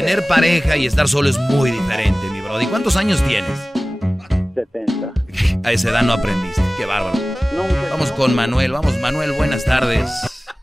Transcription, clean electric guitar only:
0.36 0.54 F3 medium
0.36 0.54 B3 medium
0.36 0.55 E4 medium
0.36 0.55 G#4 medium
1.49 1.67 A3 medium
1.49 1.67 C#4 medium
1.49 1.67 E4 medium
1.49 1.68 G#4 medium
2.62 2.80 A3 medium
2.62 2.80 C#4 medium
2.62 2.80 E4 medium
2.62 2.81 G#4 medium
3.75 3.93 A3 medium
3.75 3.93 C#4 medium
3.75 3.93 E4 medium
3.75 3.94 G#4 loud
4.88 5.06 A3 medium
4.88 5.06 C#4 medium
4.88 5.06 E4 medium
4.88 5.07 G#4 medium
6.02 6.19 A3 medium
6.02 6.19 C#4 medium
6.02 6.19 E4 medium
6.02 6.20 G#4 medium
7.14 7.31 A3 medium
7.14 7.32 C#4 medium
7.14 7.32 E4 medium
7.14 7.32 G#4 medium
8.27 8.44 A3 medium
8.27 8.44 C#4 medium
8.27 8.45 E4 medium
8.27 8.45 G#4 medium
9.39 9.57 A3 medium
9.39 9.57 C#4 medium
9.39 9.57 E4 medium
9.39 9.58 G#4 medium

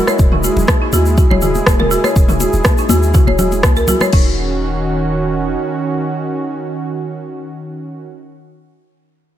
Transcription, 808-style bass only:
0.19 0.50 D#1 loud
0.57 0.64 D#1 loud
0.93 1.23 D#2 medium
1.31 1.60 D#1 medium
1.67 1.97 D#1 medium
2.16 2.46 D#1 loud
2.54 2.61 D#1 loud
2.90 3.20 D#2 loud
3.27 3.65 D#1 medium
3.64 3.94 C#2 medium
4.13 5.56 D#1 loud

